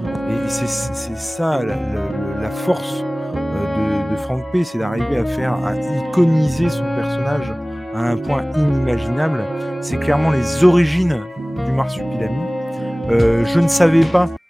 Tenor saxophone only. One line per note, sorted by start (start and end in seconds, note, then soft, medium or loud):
0.07 1.09 C#4 loud
1.71 1.92 C4 medium
1.95 2.09 D#4 medium
2.12 3.30 C#4 medium
3.36 4.37 C#4 loud
4.99 5.21 A#3 medium
5.24 5.38 D#4 medium
5.41 6.59 C4 medium
6.64 7.66 C#4 loud
8.28 8.50 C4 medium
8.54 8.67 D#4 medium
8.70 9.88 C#4 medium
9.93 10.95 C#4 loud
11.57 11.79 A#3 medium
11.82 11.96 D#4 medium
11.99 13.17 C4 medium
13.22 14.24 C#4 loud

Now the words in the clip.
et, et c'est ça la, force de, de Frank P, c'est d'arriver à faire, à iconiser son personnage à un point inimaginable. C'est clairement les origines du marsupilami. Euh, je ne savais pas,